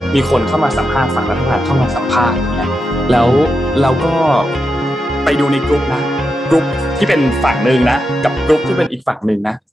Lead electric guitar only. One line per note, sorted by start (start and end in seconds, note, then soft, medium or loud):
0.00 0.15 A#4 loud
0.18 0.72 G#4 medium
0.73 1.27 G#4 medium
1.28 1.84 A#4 medium
1.82 2.35 C5 loud
2.36 2.65 C5 loud
2.64 3.42 G#4 loud
3.46 4.02 C5 loud
4.00 4.54 A#4 loud
4.55 5.06 G#4 medium
5.09 5.63 G#4 medium
5.64 6.20 A#4 medium
6.18 6.69 C5 loud
6.73 7.00 C5 loud
7.00 7.78 C#5 loud
7.82 8.38 C#5 loud
8.37 8.87 A#4 loud